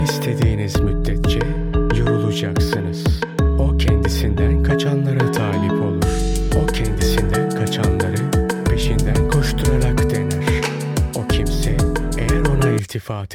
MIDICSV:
0, 0, Header, 1, 6, 480
1, 0, Start_track
1, 0, Key_signature, 3, "minor"
1, 0, Tempo, 659341
1, 546, Time_signature, 4, 2, 24, 8
1, 9310, End_track
2, 0, Start_track
2, 0, Title_t, "Nylon-string guitar"
2, 0, Program_c, 0, 24
2, 0, Note_on_c, 0, 62, 62
2, 0, Note_on_c, 0, 71, 73
2, 516, Note_off_c, 0, 71, 0
2, 519, Note_off_c, 0, 62, 0
2, 3784, Note_on_c, 0, 66, 73
2, 3899, Note_off_c, 0, 66, 0
2, 3905, Note_on_c, 0, 68, 84
2, 3909, Note_on_c, 0, 59, 70
2, 4019, Note_off_c, 0, 68, 0
2, 4022, Note_off_c, 0, 59, 0
2, 4025, Note_on_c, 0, 64, 77
2, 4029, Note_on_c, 0, 56, 67
2, 4367, Note_off_c, 0, 64, 0
2, 4369, Note_off_c, 0, 56, 0
2, 9310, End_track
3, 0, Start_track
3, 0, Title_t, "Marimba"
3, 0, Program_c, 1, 12
3, 543, Note_on_c, 1, 52, 86
3, 545, Note_on_c, 1, 62, 78
3, 548, Note_on_c, 1, 68, 95
3, 875, Note_off_c, 1, 52, 0
3, 876, Note_off_c, 1, 62, 0
3, 878, Note_off_c, 1, 68, 0
3, 903, Note_on_c, 1, 52, 78
3, 905, Note_on_c, 1, 62, 69
3, 907, Note_on_c, 1, 68, 81
3, 1235, Note_off_c, 1, 52, 0
3, 1237, Note_off_c, 1, 62, 0
3, 1238, Note_off_c, 1, 68, 0
3, 1264, Note_on_c, 1, 52, 73
3, 1265, Note_on_c, 1, 62, 69
3, 1268, Note_on_c, 1, 68, 82
3, 1485, Note_off_c, 1, 52, 0
3, 1486, Note_off_c, 1, 62, 0
3, 1488, Note_off_c, 1, 68, 0
3, 1502, Note_on_c, 1, 52, 92
3, 1504, Note_on_c, 1, 62, 86
3, 1506, Note_on_c, 1, 68, 104
3, 1603, Note_off_c, 1, 52, 0
3, 1604, Note_off_c, 1, 62, 0
3, 1605, Note_off_c, 1, 68, 0
3, 1863, Note_on_c, 1, 52, 76
3, 1864, Note_on_c, 1, 62, 66
3, 1866, Note_on_c, 1, 68, 76
3, 1963, Note_off_c, 1, 52, 0
3, 1964, Note_off_c, 1, 62, 0
3, 1965, Note_off_c, 1, 68, 0
3, 2463, Note_on_c, 1, 52, 88
3, 2465, Note_on_c, 1, 61, 82
3, 2468, Note_on_c, 1, 68, 96
3, 2796, Note_off_c, 1, 52, 0
3, 2796, Note_off_c, 1, 61, 0
3, 2798, Note_off_c, 1, 68, 0
3, 2823, Note_on_c, 1, 52, 75
3, 2824, Note_on_c, 1, 61, 69
3, 2827, Note_on_c, 1, 68, 86
3, 3155, Note_off_c, 1, 52, 0
3, 3156, Note_off_c, 1, 61, 0
3, 3158, Note_off_c, 1, 68, 0
3, 3181, Note_on_c, 1, 52, 70
3, 3183, Note_on_c, 1, 61, 64
3, 3185, Note_on_c, 1, 68, 79
3, 3404, Note_off_c, 1, 52, 0
3, 3405, Note_off_c, 1, 61, 0
3, 3406, Note_off_c, 1, 68, 0
3, 3422, Note_on_c, 1, 52, 90
3, 3425, Note_on_c, 1, 61, 86
3, 3426, Note_on_c, 1, 68, 105
3, 3523, Note_off_c, 1, 52, 0
3, 3524, Note_off_c, 1, 61, 0
3, 3525, Note_off_c, 1, 68, 0
3, 3782, Note_on_c, 1, 52, 73
3, 3784, Note_on_c, 1, 61, 66
3, 3786, Note_on_c, 1, 68, 79
3, 3883, Note_off_c, 1, 52, 0
3, 3884, Note_off_c, 1, 61, 0
3, 3885, Note_off_c, 1, 68, 0
3, 4142, Note_on_c, 1, 52, 74
3, 4144, Note_on_c, 1, 61, 71
3, 4146, Note_on_c, 1, 68, 81
3, 4243, Note_off_c, 1, 52, 0
3, 4244, Note_off_c, 1, 61, 0
3, 4245, Note_off_c, 1, 68, 0
3, 4382, Note_on_c, 1, 54, 88
3, 4384, Note_on_c, 1, 64, 83
3, 4386, Note_on_c, 1, 69, 99
3, 4715, Note_off_c, 1, 54, 0
3, 4716, Note_off_c, 1, 64, 0
3, 4717, Note_off_c, 1, 69, 0
3, 4742, Note_on_c, 1, 54, 75
3, 4745, Note_on_c, 1, 64, 71
3, 4747, Note_on_c, 1, 69, 82
3, 5075, Note_off_c, 1, 54, 0
3, 5076, Note_off_c, 1, 64, 0
3, 5077, Note_off_c, 1, 69, 0
3, 5102, Note_on_c, 1, 54, 74
3, 5104, Note_on_c, 1, 64, 67
3, 5106, Note_on_c, 1, 69, 81
3, 5324, Note_off_c, 1, 54, 0
3, 5325, Note_off_c, 1, 64, 0
3, 5327, Note_off_c, 1, 69, 0
3, 5341, Note_on_c, 1, 54, 94
3, 5344, Note_on_c, 1, 64, 87
3, 5346, Note_on_c, 1, 69, 101
3, 5443, Note_off_c, 1, 54, 0
3, 5444, Note_off_c, 1, 64, 0
3, 5445, Note_off_c, 1, 69, 0
3, 5702, Note_on_c, 1, 54, 71
3, 5705, Note_on_c, 1, 64, 67
3, 5707, Note_on_c, 1, 69, 81
3, 5803, Note_off_c, 1, 54, 0
3, 5804, Note_off_c, 1, 64, 0
3, 5806, Note_off_c, 1, 69, 0
3, 6064, Note_on_c, 1, 54, 75
3, 6066, Note_on_c, 1, 64, 69
3, 6068, Note_on_c, 1, 69, 84
3, 6164, Note_off_c, 1, 54, 0
3, 6165, Note_off_c, 1, 64, 0
3, 6166, Note_off_c, 1, 69, 0
3, 6304, Note_on_c, 1, 50, 85
3, 6306, Note_on_c, 1, 59, 79
3, 6308, Note_on_c, 1, 69, 97
3, 6636, Note_off_c, 1, 50, 0
3, 6637, Note_off_c, 1, 59, 0
3, 6638, Note_off_c, 1, 69, 0
3, 6662, Note_on_c, 1, 50, 78
3, 6664, Note_on_c, 1, 59, 72
3, 6667, Note_on_c, 1, 69, 83
3, 6995, Note_off_c, 1, 50, 0
3, 6996, Note_off_c, 1, 59, 0
3, 6997, Note_off_c, 1, 69, 0
3, 7022, Note_on_c, 1, 50, 74
3, 7025, Note_on_c, 1, 59, 70
3, 7027, Note_on_c, 1, 69, 84
3, 7245, Note_off_c, 1, 50, 0
3, 7246, Note_off_c, 1, 59, 0
3, 7247, Note_off_c, 1, 69, 0
3, 7262, Note_on_c, 1, 50, 99
3, 7264, Note_on_c, 1, 59, 88
3, 7266, Note_on_c, 1, 69, 106
3, 7363, Note_off_c, 1, 50, 0
3, 7364, Note_off_c, 1, 59, 0
3, 7365, Note_off_c, 1, 69, 0
3, 7621, Note_on_c, 1, 50, 75
3, 7623, Note_on_c, 1, 59, 70
3, 7626, Note_on_c, 1, 69, 78
3, 7722, Note_off_c, 1, 50, 0
3, 7723, Note_off_c, 1, 59, 0
3, 7725, Note_off_c, 1, 69, 0
3, 8221, Note_on_c, 1, 52, 91
3, 8224, Note_on_c, 1, 62, 82
3, 8225, Note_on_c, 1, 68, 98
3, 8555, Note_off_c, 1, 52, 0
3, 8556, Note_off_c, 1, 62, 0
3, 8557, Note_off_c, 1, 68, 0
3, 8581, Note_on_c, 1, 52, 80
3, 8583, Note_on_c, 1, 62, 72
3, 8585, Note_on_c, 1, 68, 84
3, 8914, Note_off_c, 1, 52, 0
3, 8916, Note_off_c, 1, 62, 0
3, 8917, Note_off_c, 1, 68, 0
3, 8942, Note_on_c, 1, 52, 73
3, 8943, Note_on_c, 1, 62, 70
3, 8946, Note_on_c, 1, 68, 85
3, 9164, Note_off_c, 1, 52, 0
3, 9165, Note_off_c, 1, 62, 0
3, 9166, Note_off_c, 1, 68, 0
3, 9182, Note_on_c, 1, 52, 95
3, 9184, Note_on_c, 1, 62, 87
3, 9186, Note_on_c, 1, 68, 108
3, 9283, Note_off_c, 1, 52, 0
3, 9284, Note_off_c, 1, 62, 0
3, 9285, Note_off_c, 1, 68, 0
3, 9310, End_track
4, 0, Start_track
4, 0, Title_t, "Ambient pad"
4, 0, Program_c, 2, 92
4, 4382, Note_on_c, 2, 49, 82
4, 4382, Note_on_c, 2, 66, 87
4, 4383, Note_on_c, 2, 54, 71
4, 4383, Note_on_c, 2, 57, 73
4, 4383, Note_on_c, 2, 64, 74
4, 6284, Note_off_c, 2, 49, 0
4, 6285, Note_off_c, 2, 64, 0
4, 6285, Note_off_c, 2, 66, 0
4, 6303, Note_on_c, 2, 50, 76
4, 6303, Note_on_c, 2, 59, 76
4, 6304, Note_on_c, 2, 66, 89
4, 8195, Note_off_c, 2, 54, 0
4, 8195, Note_off_c, 2, 57, 0
4, 8205, Note_off_c, 2, 66, 0
4, 8225, Note_on_c, 2, 56, 73
4, 8226, Note_on_c, 2, 52, 73
4, 8226, Note_on_c, 2, 64, 87
4, 9310, Note_off_c, 2, 50, 0
4, 9310, Note_off_c, 2, 52, 0
4, 9310, Note_off_c, 2, 56, 0
4, 9310, Note_off_c, 2, 59, 0
4, 9310, Note_off_c, 2, 64, 0
4, 9310, End_track
5, 0, Start_track
5, 0, Title_t, "808-style bass"
5, 0, Program_c, 3, 38
5, 546, Note_on_c, 3, 28, 112
5, 1237, Note_off_c, 3, 28, 0
5, 1267, Note_on_c, 3, 28, 97
5, 1487, Note_off_c, 3, 28, 0
5, 2466, Note_on_c, 3, 37, 112
5, 3156, Note_off_c, 3, 37, 0
5, 3184, Note_on_c, 3, 37, 93
5, 3405, Note_off_c, 3, 37, 0
5, 4385, Note_on_c, 3, 30, 120
5, 5076, Note_off_c, 3, 30, 0
5, 5105, Note_on_c, 3, 30, 98
5, 5326, Note_off_c, 3, 30, 0
5, 6305, Note_on_c, 3, 30, 113
5, 6996, Note_off_c, 3, 30, 0
5, 7025, Note_on_c, 3, 30, 85
5, 7246, Note_off_c, 3, 30, 0
5, 8225, Note_on_c, 3, 28, 116
5, 8916, Note_off_c, 3, 28, 0
5, 8945, Note_on_c, 3, 28, 101
5, 9166, Note_off_c, 3, 28, 0
5, 9310, End_track
6, 0, Start_track
6, 0, Title_t, "Drums"
6, 65, Note_on_c, 9, 37, 90
6, 138, Note_off_c, 9, 37, 0
6, 306, Note_on_c, 9, 36, 94
6, 378, Note_off_c, 9, 36, 0
6, 546, Note_on_c, 9, 36, 105
6, 619, Note_off_c, 9, 36, 0
6, 905, Note_on_c, 9, 36, 85
6, 978, Note_off_c, 9, 36, 0
6, 1026, Note_on_c, 9, 37, 96
6, 1099, Note_off_c, 9, 37, 0
6, 1386, Note_on_c, 9, 37, 96
6, 1459, Note_off_c, 9, 37, 0
6, 1866, Note_on_c, 9, 36, 94
6, 1939, Note_off_c, 9, 36, 0
6, 1985, Note_on_c, 9, 37, 89
6, 2058, Note_off_c, 9, 37, 0
6, 2225, Note_on_c, 9, 36, 91
6, 2298, Note_off_c, 9, 36, 0
6, 2347, Note_on_c, 9, 37, 99
6, 2420, Note_off_c, 9, 37, 0
6, 2466, Note_on_c, 9, 36, 108
6, 2538, Note_off_c, 9, 36, 0
6, 2825, Note_on_c, 9, 36, 83
6, 2897, Note_off_c, 9, 36, 0
6, 2947, Note_on_c, 9, 37, 93
6, 3020, Note_off_c, 9, 37, 0
6, 3785, Note_on_c, 9, 37, 91
6, 3858, Note_off_c, 9, 37, 0
6, 3904, Note_on_c, 9, 37, 94
6, 3977, Note_off_c, 9, 37, 0
6, 4384, Note_on_c, 9, 49, 92
6, 4384, Note_on_c, 9, 82, 61
6, 4385, Note_on_c, 9, 36, 109
6, 4457, Note_off_c, 9, 36, 0
6, 4457, Note_off_c, 9, 49, 0
6, 4457, Note_off_c, 9, 82, 0
6, 4505, Note_on_c, 9, 82, 55
6, 4578, Note_off_c, 9, 82, 0
6, 4627, Note_on_c, 9, 42, 71
6, 4627, Note_on_c, 9, 82, 52
6, 4700, Note_off_c, 9, 42, 0
6, 4700, Note_off_c, 9, 82, 0
6, 4744, Note_on_c, 9, 36, 85
6, 4746, Note_on_c, 9, 82, 72
6, 4817, Note_off_c, 9, 36, 0
6, 4819, Note_off_c, 9, 82, 0
6, 4865, Note_on_c, 9, 37, 94
6, 4867, Note_on_c, 9, 82, 82
6, 4938, Note_off_c, 9, 37, 0
6, 4939, Note_off_c, 9, 82, 0
6, 4985, Note_on_c, 9, 82, 47
6, 5058, Note_off_c, 9, 82, 0
6, 5105, Note_on_c, 9, 42, 89
6, 5105, Note_on_c, 9, 82, 61
6, 5178, Note_off_c, 9, 42, 0
6, 5178, Note_off_c, 9, 82, 0
6, 5224, Note_on_c, 9, 37, 96
6, 5224, Note_on_c, 9, 82, 67
6, 5297, Note_off_c, 9, 37, 0
6, 5297, Note_off_c, 9, 82, 0
6, 5347, Note_on_c, 9, 82, 72
6, 5419, Note_off_c, 9, 82, 0
6, 5464, Note_on_c, 9, 82, 51
6, 5536, Note_off_c, 9, 82, 0
6, 5585, Note_on_c, 9, 42, 55
6, 5585, Note_on_c, 9, 82, 43
6, 5658, Note_off_c, 9, 42, 0
6, 5658, Note_off_c, 9, 82, 0
6, 5705, Note_on_c, 9, 82, 72
6, 5706, Note_on_c, 9, 36, 97
6, 5778, Note_off_c, 9, 36, 0
6, 5778, Note_off_c, 9, 82, 0
6, 5824, Note_on_c, 9, 37, 95
6, 5825, Note_on_c, 9, 82, 64
6, 5897, Note_off_c, 9, 37, 0
6, 5898, Note_off_c, 9, 82, 0
6, 5942, Note_on_c, 9, 82, 52
6, 6015, Note_off_c, 9, 82, 0
6, 6063, Note_on_c, 9, 42, 75
6, 6063, Note_on_c, 9, 82, 53
6, 6065, Note_on_c, 9, 36, 96
6, 6136, Note_off_c, 9, 42, 0
6, 6136, Note_off_c, 9, 82, 0
6, 6137, Note_off_c, 9, 36, 0
6, 6185, Note_on_c, 9, 37, 102
6, 6186, Note_on_c, 9, 82, 71
6, 6258, Note_off_c, 9, 37, 0
6, 6259, Note_off_c, 9, 82, 0
6, 6305, Note_on_c, 9, 36, 110
6, 6305, Note_on_c, 9, 82, 61
6, 6378, Note_off_c, 9, 36, 0
6, 6378, Note_off_c, 9, 82, 0
6, 6424, Note_on_c, 9, 82, 56
6, 6497, Note_off_c, 9, 82, 0
6, 6546, Note_on_c, 9, 42, 73
6, 6546, Note_on_c, 9, 82, 53
6, 6618, Note_off_c, 9, 42, 0
6, 6618, Note_off_c, 9, 82, 0
6, 6664, Note_on_c, 9, 36, 85
6, 6665, Note_on_c, 9, 82, 77
6, 6737, Note_off_c, 9, 36, 0
6, 6738, Note_off_c, 9, 82, 0
6, 6784, Note_on_c, 9, 37, 98
6, 6786, Note_on_c, 9, 82, 82
6, 6857, Note_off_c, 9, 37, 0
6, 6859, Note_off_c, 9, 82, 0
6, 6904, Note_on_c, 9, 82, 46
6, 6977, Note_off_c, 9, 82, 0
6, 7025, Note_on_c, 9, 42, 89
6, 7025, Note_on_c, 9, 82, 65
6, 7098, Note_off_c, 9, 42, 0
6, 7098, Note_off_c, 9, 82, 0
6, 7144, Note_on_c, 9, 82, 66
6, 7217, Note_off_c, 9, 82, 0
6, 7264, Note_on_c, 9, 36, 81
6, 7267, Note_on_c, 9, 82, 72
6, 7337, Note_off_c, 9, 36, 0
6, 7340, Note_off_c, 9, 82, 0
6, 7384, Note_on_c, 9, 82, 51
6, 7456, Note_off_c, 9, 82, 0
6, 7505, Note_on_c, 9, 42, 57
6, 7505, Note_on_c, 9, 82, 41
6, 7578, Note_off_c, 9, 42, 0
6, 7578, Note_off_c, 9, 82, 0
6, 7626, Note_on_c, 9, 36, 95
6, 7626, Note_on_c, 9, 37, 94
6, 7626, Note_on_c, 9, 82, 74
6, 7698, Note_off_c, 9, 36, 0
6, 7699, Note_off_c, 9, 37, 0
6, 7699, Note_off_c, 9, 82, 0
6, 7744, Note_on_c, 9, 37, 93
6, 7744, Note_on_c, 9, 39, 89
6, 7745, Note_on_c, 9, 82, 66
6, 7817, Note_off_c, 9, 37, 0
6, 7817, Note_off_c, 9, 39, 0
6, 7818, Note_off_c, 9, 82, 0
6, 7863, Note_on_c, 9, 82, 51
6, 7936, Note_off_c, 9, 82, 0
6, 7985, Note_on_c, 9, 36, 95
6, 7985, Note_on_c, 9, 42, 80
6, 7985, Note_on_c, 9, 82, 54
6, 8057, Note_off_c, 9, 42, 0
6, 8057, Note_off_c, 9, 82, 0
6, 8058, Note_off_c, 9, 36, 0
6, 8107, Note_on_c, 9, 82, 70
6, 8179, Note_off_c, 9, 82, 0
6, 8225, Note_on_c, 9, 36, 115
6, 8225, Note_on_c, 9, 82, 60
6, 8298, Note_off_c, 9, 36, 0
6, 8298, Note_off_c, 9, 82, 0
6, 8345, Note_on_c, 9, 82, 57
6, 8418, Note_off_c, 9, 82, 0
6, 8467, Note_on_c, 9, 42, 72
6, 8467, Note_on_c, 9, 82, 53
6, 8540, Note_off_c, 9, 42, 0
6, 8540, Note_off_c, 9, 82, 0
6, 8584, Note_on_c, 9, 36, 90
6, 8585, Note_on_c, 9, 82, 74
6, 8656, Note_off_c, 9, 36, 0
6, 8658, Note_off_c, 9, 82, 0
6, 8704, Note_on_c, 9, 37, 101
6, 8706, Note_on_c, 9, 82, 81
6, 8777, Note_off_c, 9, 37, 0
6, 8779, Note_off_c, 9, 82, 0
6, 8824, Note_on_c, 9, 82, 48
6, 8897, Note_off_c, 9, 82, 0
6, 8945, Note_on_c, 9, 42, 88
6, 8945, Note_on_c, 9, 82, 62
6, 9018, Note_off_c, 9, 42, 0
6, 9018, Note_off_c, 9, 82, 0
6, 9065, Note_on_c, 9, 37, 96
6, 9065, Note_on_c, 9, 82, 72
6, 9138, Note_off_c, 9, 37, 0
6, 9138, Note_off_c, 9, 82, 0
6, 9187, Note_on_c, 9, 82, 71
6, 9260, Note_off_c, 9, 82, 0
6, 9310, End_track
0, 0, End_of_file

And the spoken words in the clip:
istediğiniz müddetçe yorulacaksınız. O kendisinden kaçanlara talip olur. O kendisinden kaçanları peşinden koşturarak dener. O kimse eğer ona iltifat